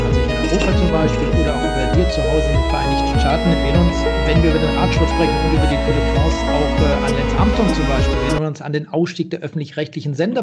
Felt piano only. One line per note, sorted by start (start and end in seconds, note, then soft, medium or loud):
0.00 0.74 G#3 medium
0.00 1.04 A#3 medium
0.00 0.13 B3 medium
0.00 0.43 D#4 medium
0.00 1.96 G#4 medium
0.13 0.30 B3 medium
0.43 0.71 D#4 medium
0.74 1.02 G#3 medium
1.04 1.32 A#3 medium
1.33 1.62 B3 medium
1.63 1.81 D#4 medium
1.93 2.11 C#5 medium
2.24 2.53 A#4 medium
2.54 2.83 E4 medium
2.84 3.13 C#4 medium
3.15 3.44 A#3 medium
3.45 3.74 C#4 medium
3.76 3.93 E4 medium
4.06 4.35 A#4 loud
4.36 4.65 A#3 medium
4.66 4.95 C#4 medium
4.97 5.25 E4 medium
5.27 5.44 A#4 medium
5.57 5.74 C#5 medium
5.87 6.16 A#4 medium
6.17 6.46 E4 medium
6.47 6.77 C#4 loud
6.77 7.07 G#3 medium
7.08 7.37 A#3 medium
7.38 7.67 B3 loud
7.69 7.86 D#4 medium
7.99 8.16 G#4 medium
8.29 8.39 D#4 medium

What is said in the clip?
also hier in Europa zum Beispiel oder auch bei dir zu Hause in den Vereinigten Staaten? Wenn uns, wenn wir über den Radsport sprechen und über die Tour de France, auch äh, an Lance Armstrong zum Beispiel, wenn wir uns an den Ausstieg der öffentlich-rechtlichen Sender